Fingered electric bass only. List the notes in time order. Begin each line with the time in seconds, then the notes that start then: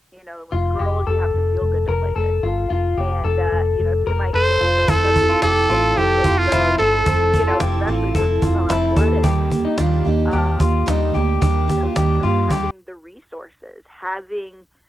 0.53 F1
0.80 F1
1.07 F1
1.34 F1
1.62 F1
1.88 F1
2.16 F1
2.43 G1
2.70 F1
2.97 F1
3.25 F1
3.52 F1
3.79 F1
4.07 F1
4.34 F1
4.61 F1
4.88 F1
5.43 F1
5.70 A1
5.97 F1
6.24 F1
6.52 F1
6.79 G1
7.06 F1
7.61 F1
7.88 A1
8.15 F1
8.42 F1
8.70 F1
8.97 D#2
9.79 D#2
10.06 D#2
10.33 D#2
10.60 D#2
10.88 D#2
11.15 D2
11.42 D#2
11.97 D#2
12.24 G2
12.50 D#2